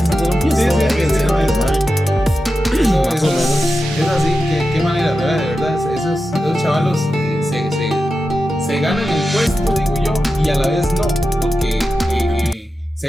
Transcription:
Already playing: F3 A3
0.06 D3, closed hi-hat
0.11 G1 G3 A#3 G4 D5 F5 G5, closed hi-hat
0.18 closed hi-hat
0.25 closed hi-hat
0.31 A4, closed hi-hat
0.41 D2, closed hi-hat
0.51 G4 E5, closed hi-hat
0.61 closed hi-hat
0.70 A#4 D5, closed hi-hat
0.80 closed hi-hat
0.90 A4, snare, clap, closed hi-hat
1.00 closed hi-hat
1.09 G1 E5, closed hi-hat
1.19 closed hi-hat
1.29 G4 D5, closed hi-hat
1.48 G1 A#4 C#5, closed hi-hat
1.55 closed hi-hat
1.61 closed hi-hat
1.68 G1 G4, closed hi-hat
1.74 closed hi-hat
1.81 closed hi-hat
1.87 G2 A4, closed hi-hat
1.97 closed hi-hat
2.07 G4 D5, closed hi-hat
2.16 G1
2.26 A#4, kick, open hi-hat
2.36 closed hi-hat
2.45 A4 A#4, snare, clap, closed hi-hat
2.56 closed hi-hat
2.65 G1, snare, clap, closed hi-hat
2.75 closed hi-hat
2.85 G4, closed hi-hat
3.04 closed hi-hat
3.11 closed hi-hat
3.17 D3, closed hi-hat
3.23 D2 A2 F3 A3 F4, downlifter
3.43 G4
3.62 F4
3.82 A4
4.01 G4
4.40 F4
4.60 A4
4.79 F4
4.99 G4
5.18 F4
5.38 A4
5.58 G4
5.96 F4
6.32 G2 D3 G3 A#3 G4
6.38 G4
6.55 A4
6.74 G4
6.94 A#4
7.13 A4
7.52 G4
7.72 A#4
7.91 G4
8.11 A4
8.30 G4
8.49 A#4
8.69 A4, reverse cymbal
8.87 D3 G3 A#3 G4
9.08 G4
9.44 D1 D3 F3 A3 F4 D5 A5, closed hi-hat, impact
9.50 F4
9.57 closed hi-hat
9.67 G4, closed hi-hat
9.76 D1, closed hi-hat
9.86 F4, closed hi-hat
9.96 closed hi-hat
10.05 A4, closed hi-hat
10.15 closed hi-hat
10.25 D2 G4, snare, clap, closed hi-hat
10.35 D1, closed hi-hat
10.44 D1, closed hi-hat
10.54 closed hi-hat
10.64 F4, closed hi-hat
10.83 D1 A4, closed hi-hat
10.90 closed hi-hat
10.96 closed hi-hat
11.03 D1 F4, closed hi-hat
11.09 closed hi-hat
11.16 closed hi-hat
11.22 D1 G4, closed hi-hat
11.32 closed hi-hat
11.42 F4, closed hi-hat
11.52 closed hi-hat
11.61 D1 A4, closed hi-hat
11.71 closed hi-hat
11.80 G4, snare, clap, closed hi-hat
11.91 closed hi-hat
12.00 D2, snare, clap, closed hi-hat
12.10 closed hi-hat
12.20 F4, closed hi-hat
12.39 closed hi-hat
12.46 closed hi-hat

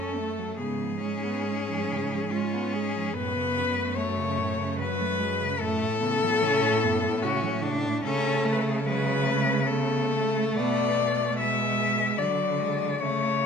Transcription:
Already playing: F#2 C#4 A4
0.16 A3
0.38 F#3
0.57 G#2 C#3 B3 G#4
0.80 F3
1.01 G#3 C#4
1.25 B3
1.46 G#3
1.68 F3
1.91 C#3
2.12 F3
2.31 G#3 C#4 F4
2.54 B3
2.73 G#3 G#4
2.95 F3
3.14 F#2 A2 B3 B4
3.37 C#3
3.57 F#3
3.77 A3
3.96 F#3 A3 C#5
4.17 C#3
4.38 A2
4.57 C#3
4.79 F#3 B4
5.00 A3
5.19 F#3 G#3
5.40 C#3
5.60 F#2 A2 A3 A4
5.82 A2
6.00 C#3 B3
6.23 F#3
6.41 C#3 C#4
6.64 A2
6.81 F#2 B3
7.04 A2
7.22 C#3 C#4 F#4
7.43 F#3
7.62 C#3 D4
7.85 A2
8.04 C#3 A3 C#4 A4
8.45 A3
8.53 B4
8.61 A4
8.69 G#4
8.78 A4
8.85 F#3 G#3 B4
9.26 G#3 A3
9.67 A3 B3 A4
10.12 A3
10.56 B2 B3 D5
10.98 A3
11.39 G#3 E5
12.18 D3 F#3 D5
12.60 G#3
13.01 C#3 A3 C#5

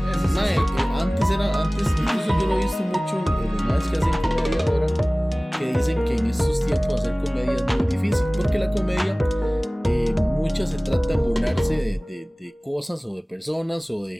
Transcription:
Already playing: F#1 C#3 F#3 F#4 A#4 C#5 D#6
0.14 C#4, closed hi-hat
0.24 F#1, kick
0.35 C#5, closed hi-hat
0.46 F#2
0.57 F#1 C#4 A#4 C#6, kick
0.68 closed hi-hat
0.78 F#1 A#3 B4 A#5, clap
1.00 F#3 C#5, closed hi-hat
1.11 F#2
1.21 G#1 D#3 G#3 G#4 B4 D#5 B5, kick, closed hi-hat
1.43 G#3
1.54 D#6, closed hi-hat
1.65 closed hi-hat
1.72 closed hi-hat
1.79 closed hi-hat
1.86 G#1 D#4, kick
1.97 closed hi-hat
2.08 D#5, clap, closed hi-hat
2.29 G#1 D#4 A#4 B5, kick
2.40 closed hi-hat
2.51 B3 B4 A#5
2.62 closed hi-hat
2.72 G#3 D#5
2.94 D#3 D#4 F#4 C#5 D#5 A#5, closed hi-hat
3.16 F#3
3.26 D#1 D#6, kick, closed hi-hat
3.48 C#1
3.59 D#1 C#4, closed hi-hat
3.70 A#1, kick
3.80 D#4, closed hi-hat
3.88 closed hi-hat
3.95 closed hi-hat
4.02 D#1 C#4 A#4 B5, kick
4.13 clap, closed hi-hat
4.24 D#1 A#3 B4 A#5, snare
4.31 snare
4.38 snare
4.45 F#3 C#5, snare, closed hi-hat
4.52 F#2, snare
4.59 snare
4.67 B1 D#3 A#4, kick, closed hi-hat
4.88 D#2 F#3, closed hi-hat
4.96 B1 D#5, kick, closed hi-hat
5.03 closed hi-hat
5.31 C#2 B3, closed hi-hat
5.53 D#4, clap, closed hi-hat
5.75 B1 B3 B4, kick
5.86 closed hi-hat
5.96 A#3 A#4
6.18 C#2 F#3, closed hi-hat
6.39 F#1 C#3 A#4, kick, closed hi-hat
6.61 F#3, closed hi-hat
6.68 F#1 D#5, kick, closed hi-hat
6.76 closed hi-hat
6.83 closed hi-hat
6.90 closed hi-hat
6.97 closed hi-hat
7.04 C#4, closed hi-hat
7.26 C#5, closed hi-hat
7.47 C#4 C#5
7.58 closed hi-hat
7.69 F#1 A#3 A#4, clap
7.80 F#2, kick
7.91 F#3, closed hi-hat
8.12 G#1 D#3 B4, kick, closed hi-hat
8.34 G#3, closed hi-hat
8.41 G#1 D#5, kick, closed hi-hat
8.48 closed hi-hat
8.77 D#4, closed hi-hat
8.98 G#2 D#5, clap, closed hi-hat
9.20 G#1 D#4 B4, kick
9.31 closed hi-hat
9.42 B3 A#4
9.63 G#3, closed hi-hat
9.85 D#1 D#3 A#4, kick, closed hi-hat
10.06 C#1 F#3, closed hi-hat
10.17 D#1 D#5, kick, closed hi-hat
10.50 C#4, closed hi-hat
10.60 C#1
10.71 D#4, closed hi-hat
10.76 D#1, closed hi-hat
10.86 closed hi-hat
10.93 D#1 C#4 B4, kick
11.03 closed hi-hat
11.14 D#1 A#3 A#4, kick
11.36 F#3, snare, closed hi-hat
11.47 F#2, snare
11.57 D#1 D#3 F#3 A#3 C#4 A#4, kick, snare

